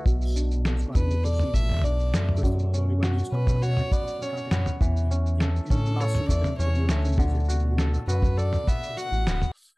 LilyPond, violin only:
\new Staff \with { instrumentName = "Violin" } { \time 4/4 \key b \minor \tempo 4 = 101 r4. b'8 d''8 e''8 d''8. r16 | r4. b'8 cis''8 d''8 cis''8. r16 | r4. a'8 cis''8 d''8 cis''8. r16 | r4. b'8 d''8 e''8 fis''8. r16 | }